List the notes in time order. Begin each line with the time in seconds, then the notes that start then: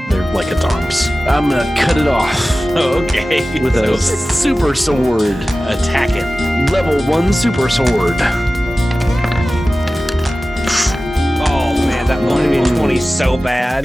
Already playing: F3 C4 D4
0.08 D#2 D#3 F3 A#3 D#4 F4 G4 D#5 F5 A#5, kick
0.42 F4, tambourine
0.57 D#2
0.68 D#3 A#3 D#4 F4 G4 F5, kick, clap
0.72 G4
0.99 D2 A#3 D#4 F4 G4, tambourine
1.29 A#3 G5, kick
1.45 D#4 F4 G4
1.58 D#2 A#3 D#4 F4 G4, tambourine
1.75 D#4 F4 G4
1.89 D#2 D#3 A#3 D#4 F4 G4 F5, kick, clap
2.18 D#2 A#3 D#4 F4 G4, tambourine
2.22 F4
2.36 D#4 F4 G4
2.48 F2 D#3 F3 G#3 C4 F4 G#4 D#5 C6, kick
2.80 D#4 C5, tambourine
2.96 F2
3.09 F2 D#3 F3 G#3 C4 F4 G#4, kick, clap
3.40 D#3 G#3 C4 D#4, tambourine
3.70 kick
3.85 D#3 G#3 C4 F4
3.99 F2 D#3 G#3 C4 F4 G#4, tambourine
4.16 D#3 G#3 C4 F4
4.29 F2 D#3 F3 G#3 C4 F4, kick, clap
4.58 D#2 G3 A#3 D#4 F4 G4 A#5, kick, tambourine
4.75 D#4 F4 G4
4.89 D#3 G3 A#3 D#4 F4 G4
5.19 F4, tambourine
5.36 D#2
5.49 D#3 A#3 D#4 F4 G4, kick, clap
5.53 D#5
5.79 D#2 A#3 D#4 F4 G4, tambourine
5.95 D#4 F4 G4
6.09 A#3 F5, kick
6.24 D#4 F4 G4
6.38 D#2 A#3 D#4 F4 G4, tambourine
6.55 D#4 F4 G4
6.67 F2 D#3 A#3 D#4 F4 G4, kick, clap
6.98 G#1 A#3 D#4 F4 G4 G5, tambourine
7.15 D#4 F4 G4
7.28 A#1 A#2 F3 A#3 C4 D4 F4 A#4 D5 F5 C6, kick
7.58 D4, tambourine
7.73 A#1
7.87 A#1 A#2 A#3 C4 D4 F4 A#4, kick, clap
8.17 A#3 C4 D4 F4, tambourine
8.34 C4 D4 F4
8.47 C4, kick
8.64 C4 D4 F4
8.76 A#1 A#3 C4 D4 F4 A#4, tambourine
9.07 A#2 A#3 C4 D4 F4 C5, kick, snare
9.35 D2 A#3 C4 D4 F4, mid tom
9.51 C4 D4 F4 A#4, floor tom
9.65 D#2 D#3 G3 A#3 D#4 F4 G4 D#5 A#5, kick
9.69 D#5
9.96 F4, tambourine
10.13 D#2
10.25 D#3 A#3 D#4 F4 G4 F5, kick, clap
10.55 D2 A#3 D#4 F4 G4, tambourine
10.86 A#3 G5, kick
11.02 D#4 F4 G4
11.15 D#2 A#3 D#4 F4 G4, tambourine
11.45 D#2 D#3 A#3 D#4 F4 G4, kick, clap
11.75 D#2 A#3 D#4 F4 G4, tambourine
11.93 D#4 F4 G4
12.05 F2 D#3 F3 G#3 C4 F4 G#4 D#5 C6, kick
12.36 D#4, tambourine
12.52 F2
12.66 F2 D#3 F3 G#3 C4 F4 G#4, kick, clap
12.96 D#3 G#3 C4 D#4 F4, tambourine
13.26 C4, kick
13.42 C4 F4